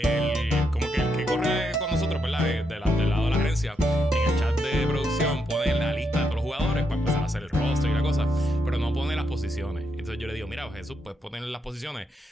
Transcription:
X:1
M:4/4
L:1/8
Q:"Swing" 1/4=128
K:Dm
V:1 name="Steel-string acoustic guitar"
d c B A2 =B ^d e- | e4- e z3 | d c B A2 c e d- | d4- d z3 |
z8 | z8 |]
V:2 name="Steel-string acoustic guitar"
[D,F,CDA] z [D,F,CDA] z [=B,,^F,A,^D^F] [A,DF] [B,,F,A,DF] z | [E,B,DG] z [E,B,DG] z [E,G,^CEA] [CEA] [E,G,CEA] z | [D,F,CDA] z [D,F,CDA] z [D,F,CDA] [CDA] [D,F,CDA] z | [D,F,CDA] z [D,F,CDA] z [D,F,CDA] [CDA] [D,F,CDA] z |
[D,F,CDA]8- | [D,F,CDA]8 |]
V:3 name="Steel-string acoustic guitar"
[D,F,CDA] z [D,F,CDA] z [=B,,^D,^F,=B,^DA] z [B,,D,F,B,DA] z | [E,G,DEB] z [E,G,DEB] z [E,G,^CEA] z [E,G,CEA] z | [D,F,CDA] z [D,F,CDA] z [D,F,CDA] z [D,F,CDA] z | [D,F,CDA] z [D,F,CDA] z [D,F,CDA] z [D,F,CDA] z |
[D,F,CDA]8- | [D,F,CDA]8 |]
V:4 name="Upright bass" clef=bass
D,,4 =B,,,4 | E,,4 A,,,4 | D,,4 A,,,4 | D,,4 A,,,4 |
D,,8- | D,,8 |]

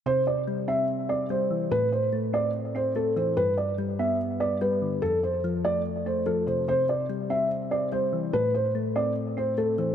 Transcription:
X:1
M:4/4
L:1/8
Q:1/4=145
K:C
V:1 name="Felt piano"
c d z e z d c2 | B c z d z c A c | B d z e z d B2 | A c z d z c A c |
c d z e z d c2 | B c z d z c A c |]
V:2 name="Synth keys" clef=bass
C,2 G, C2 C G, E, | A,,2 A, C2 C A, E, | G,,2 G, B,2 B, G, D, | F,,2 F, A,2 A, F, C, |
C,2 G, C2 C G, E, | A,,2 A, C2 C A, E, |]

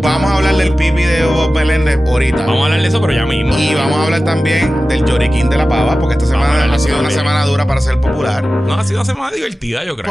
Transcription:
X:1
M:12/8
L:1/8
Q:3/8=52
K:Cm
V:1 name="Tonewheel organ"
z2 c2 B G B G F [CG] z [C^FG] | [CG] [CG] [CF] [CF] [CF] C6 z |]
V:2 name="Tonewheel organ"
[E,B,]12 | [E,B,]4- [E,B,] [E,B,d] z6 |]
V:3 name="Grand piano"
[DEB]12 | [DEB]12 |]
V:4 name="Clean electric guitar"
[C,G,B,E] [G,B,E] z [G,B,E] z2 [C,G,B,E] z2 [G,B,E] [C,G,B,E] z | [C,G,B,E] [G,B,E] z [G,B,E] z2 [C,G,B,E] z2 [G,B,E] [C,G,B,E] z |]
V:5 name="Upright bass" clef=bass
C,,3 C,,3 G,,2 C,, G,,3 | C,,3 C,,3 G,,2 C,, G,,3 |]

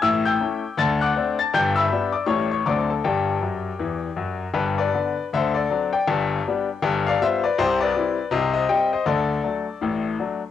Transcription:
X:1
M:4/4
L:1/8
Q:"Swing" 1/4=160
K:G
V:1 name="Grand piano"
[ee'] [ge'g']3 [aa'] [fd'f']2 [aa'] | [gg'] [ebe']2 [dd'] [^c^c'] [cc'] [dd'] [Aa] | [Gdg]6- [Gdg] z | [GB] [Bd]3 [ce] [Ad]2 [dg]- |
[dg]4- [dg] [d=f] [ce] [Bd] | [Gc] [Bd]3 [c_e] [ce] [eg] [ce] | [Ad]6 z2 |]
V:2 name="Grand piano" clef=bass
[A,,,A,,]2 [A,^CE]2 [D,,D,]2 [A,=CD]2 | [G,,,G,,]2 [G,B,D]2 [A,,,A,,G,A,^C]2 [D,,D,F,A,=C]2 | [G,,,G,,]2 [F,,F,]2 [E,,E,]2 [F,,F,]2 | [G,,,G,,]2 [D,B,D]2 [D,,D,]2 [F,CD]2 |
[G,,,G,,]2 [G,B,D]2 [G,,,G,,]2 [G,B,=F]2 | [C,,C,]2 [G,CE]2 [C,,C,]2 [G,CG]2 | [D,,D,]2 [F,A,D]2 [A,,,A,,]2 [F,A,D]2 |]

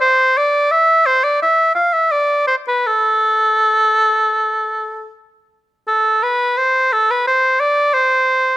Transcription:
X:1
M:4/4
L:1/16
Q:1/4=86
K:Am
V:1 name="Oboe"
c2 d2 e2 c d e2 f e d2 c B | A12 z4 | A2 B2 c2 A B c2 d2 c4 |]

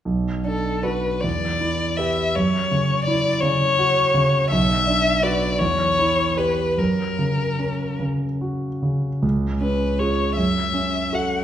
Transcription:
X:1
M:6/8
L:1/8
Q:3/8=53
K:Bm
V:1 name="Violin"
z A B d2 e | c2 d c3 | e2 d c2 B | ^A3 z3 |
z B c e2 f |]
V:2 name="Grand piano"
B,,, D [FB] E,, E [GB] | F,, C, E C, F C, | B,,, D [FB] E,, E [GB] | F,, C, C C, F C, |
C,, C [^E^G] F,, C [FA] |]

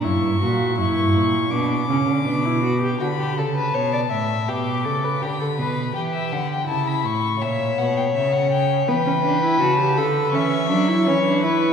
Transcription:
X:1
M:4/4
L:1/16
Q:1/4=82
K:Dmix
V:1 name="Violin"
^c'4 c'4 d'8 | b2 a6 d'4 b4 | g e f g a b ^c'2 e2 f g e f g2 | g4 a2 b2 ^c'8 |]
V:2 name="Violin"
z16 | F G A B ^c d e2 G2 A B G A B2 | G4 E4 ^c8 | B8 e4 ^c2 B2 |]
V:3 name="Viola"
E2 F2 E4 D2 ^C2 D E F G | z16 | z16 | B, ^C D E F G A2 C2 D E C D E2 |]
V:4 name="Cello" clef=bass
F,, G,, ^A,,2 F,, G,, A,,2 B,,2 ^C, D, B,,4 | D,2 ^C,2 B,,2 A,,2 B,,2 C,2 D,2 B,,2 | E,2 D,2 ^C,2 A,,2 ^A,,2 B,,2 C,4 | E,4 ^C,2 D,2 E,2 F,2 E,4 |]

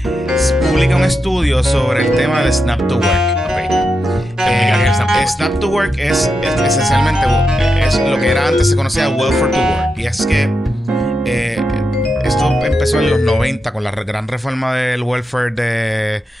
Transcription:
X:1
M:4/4
L:1/8
Q:"Swing" 1/4=175
K:Ebdor
V:1 name="Vibraphone"
z c2 B d d z2 | z d2 _c e e z2 | z f2 e g g z2 | z g2 f a a z2 |
z3 e d e f a | b =g f e _f e d c | _c F z2 =e =G =c _g- | g z6 z |
z4 z c e a | (3g e c A B =A d z2 |]
V:2 name="Grand piano"
[G,B,EFB]3 [G,DEFB]3 z2 | z3 [F,_CDEB]3 [F,CDEd] z | [G,B,DEA] z4 [G,B,DEG]2 [G,B,=DFA] | z6 z [G,DEFB]- |
[G,DEFB]2 z [G,DEFB]3 [G,DEFB] z | z6 [A,D_FGB]2 | z6 [=G,C=EF=A]2 | z3 [A,CEGB]3 z [A,CDFc]- |
[A,CDFc]2 z [A,CDFc]3 z [B,CEGc]- | [B,CEGc]2 z [=A,DEFc] z4 |]
V:3 name="Baritone saxophone" clef=bass
z C,2 B,, D, D, z2 | z D,2 _C, E, E, z2 | z F,2 E, G, G, z2 | z G,2 F, A, A, z2 |
z3 E, D, E, F, A, | B, =G, F, E, _F, E, D, C, | _C, F,, z2 =E, =G,, =C, _G,- | G, z6 z |
z8 | z8 |]
V:4 name="Upright bass" clef=bass
E,,2 D,,2 C,,2 B,,,2 | D,,2 A,,,2 B,,,2 D,,2 | G,,2 F,,2 E,,2 G,,2 | B,,2 A,,2 G,,2 F,,2 |
E,,2 D,,2 B,,,2 A,,,2 | =G,,,2 F,,,2 _G,,,2 B,,, z | F,,2 =G,,2 =A,,2 =D,,2 | E,,2 F,, z A,,2 B,,2 |
D,,2 B,,,2 A,,,2 (3D,, C,, A,,, | C,, z E,,2 F,,2 =A,, z |]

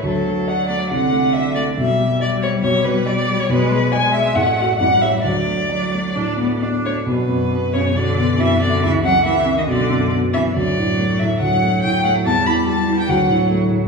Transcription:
X:1
M:4/4
L:1/16
Q:1/4=138
K:D
V:1 name="Violin"
A4 f2 d2 f4 e2 d2 | e4 d2 c2 c2 B2 d3 c | B4 ^g2 e2 f4 f2 e2 | d12 z2 c2 |
[K:Bm] B6 c2 d4 e2 d2 | e2 f2 e3 ^d =d4 z2 e2 | d6 e2 f4 g2 f2 | a2 b2 a3 g f4 z4 |]
V:2 name="Grand piano" clef=bass
D,,2 A,2 d2 A,2 =C,,2 A,2 d2 A,2 | B,,,2 G,2 d2 G,2 B,,,2 B,,2 d2 G,2 | B,,,2 ^G,2 d2 G,2 A,,,2 [Fd]2 A,,,2 [=Gc]2 | D,,2 A,2 d2 A,2 A,,2 A,2 d2 A,2 |
[K:Bm] B,,,2 F,,2 B,2 F,,2 B,,,2 B,2 F,,2 B,2 | C,,2 C,2 ^A,2 C,2 B,,,2 F,,2 B,2 F,,2 | D,,2 A,,2 A,2 A,,2 D,,2 A,2 A,,2 A,2 | E,,2 E,2 G,2 E,2 D,,2 A,,2 A,2 A,,2 |]
V:3 name="Cello" clef=bass
F,8 D,8 | G,16 | ^G,4 G,4 A,4 =G,4 | F,4 F,4 D2 B,2 D4 |
[K:Bm] B,,6 C,2 D,4 E,2 D,2 | E,2 F,2 E,3 ^D, =D,4 z2 E,2 | F,8 F,8 | G,8 F,8 |]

